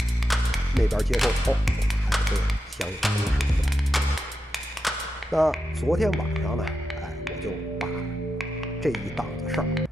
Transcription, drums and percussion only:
0.09 closed hi-hat medium
0.23 finger snap medium
0.31 clap loud
0.45 closed hi-hat soft
0.54 finger snap medium
0.54 closed hi-hat medium
0.77 finger snap medium
0.77 kick loud
0.91 closed hi-hat soft
0.99 closed hi-hat medium
1.14 finger snap medium
1.19 finger snap soft
1.22 finger snap soft
1.22 clap loud
1.27 finger snap soft
1.30 finger snap soft
1.36 closed hi-hat soft
1.45 closed hi-hat medium
1.68 finger snap medium
1.68 kick loud
1.82 closed hi-hat soft
1.90 finger snap medium
1.90 closed hi-hat medium
2.13 clap loud
2.27 finger snap medium
2.27 closed hi-hat soft
2.36 closed hi-hat medium
2.50 finger snap medium
2.73 closed hi-hat medium
2.81 finger snap medium
2.81 closed hi-hat medium
3.04 finger snap medium
3.04 clap loud
3.18 closed hi-hat soft
3.27 kick medium
3.27 closed hi-hat medium
3.41 finger snap medium
3.49 kick loud
3.63 closed hi-hat medium
3.68 finger snap soft
3.72 finger snap soft
3.72 closed hi-hat medium
3.79 finger snap soft
3.86 closed hi-hat soft
3.95 finger snap medium
3.95 clap loud
4.02 closed hi-hat medium
4.18 finger snap medium
4.18 closed hi-hat medium
4.32 closed hi-hat soft
4.54 finger snap medium
4.54 closed hi-hat medium
4.63 closed hi-hat medium
4.77 finger snap medium
4.77 closed hi-hat soft
4.86 clap loud
5.00 closed hi-hat medium
5.23 finger snap medium
5.54 finger snap medium
6.13 finger snap medium
6.36 finger snap soft
6.67 finger snap medium
6.90 finger snap soft
7.27 finger snap medium
7.81 finger snap medium
8.41 finger snap medium
8.63 finger snap soft
8.95 finger snap medium
9.17 finger snap soft
9.54 finger snap medium
9.77 finger snap soft

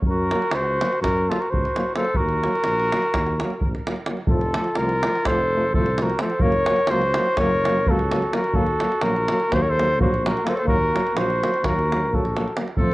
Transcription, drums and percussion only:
0.02 davul low medium
0.31 davul high medium
0.42 davul high soft
0.51 davul high medium
0.81 davul high medium
0.92 davul high soft
1.04 davul high medium
1.04 davul low medium
1.31 davul high medium
1.42 davul high soft
1.53 davul low medium
1.65 davul high soft
1.76 davul high medium
1.95 davul high medium
2.05 davul high soft
2.14 davul low medium
2.29 davul high soft
2.43 davul high medium
2.55 davul high soft
2.64 davul high medium
2.79 davul high soft
2.92 davul high medium
3.02 davul high soft
3.14 davul high medium
3.14 davul low medium
3.26 davul high soft
3.40 davul high medium
3.50 davul high soft
3.61 davul low medium
3.75 davul high soft
3.87 davul high medium
3.96 davul high soft
4.06 davul high medium
4.17 davul high soft
4.27 davul low loud
4.41 davul high soft
4.54 davul high medium
4.64 davul high soft
4.75 davul high medium
4.89 davul high soft
5.03 davul high medium
5.16 davul high soft
5.25 davul high medium
5.25 davul low medium
5.74 davul low medium
5.86 davul high soft
5.98 davul high medium
6.10 davul high soft
6.19 davul high medium
6.30 davul high soft
6.40 davul low medium
6.52 davul high soft
6.66 davul high medium
6.76 davul high soft
6.87 davul high medium
7.02 davul high soft
7.14 davul high medium
7.26 davul high soft
7.37 davul high medium
7.37 davul low medium
7.65 davul high medium
7.86 davul low medium
7.99 davul high soft
8.11 davul high medium
8.22 davul high soft
8.33 davul high medium
8.44 davul high soft
8.53 davul low medium
8.66 davul high soft
8.80 davul high medium
8.92 davul high soft
9.01 davul high medium
9.16 davul high soft
9.28 davul high medium
9.40 davul high soft
9.52 davul high medium
9.52 davul low medium
9.79 davul high medium
10.00 davul low medium
10.14 davul high soft
10.26 davul high medium
10.37 davul high soft
10.47 davul high medium
10.57 davul high soft
10.67 davul low medium
10.96 davul high medium
11.07 davul high soft
11.17 davul high medium
11.30 davul high soft
11.43 davul high medium
11.54 davul high soft
11.64 davul high medium
11.64 davul low medium
11.79 davul high soft
11.92 davul high medium
12.13 davul low medium
12.25 davul high soft
12.36 davul high medium
12.48 davul high soft
12.57 davul high medium
12.68 davul high soft
12.77 davul low medium

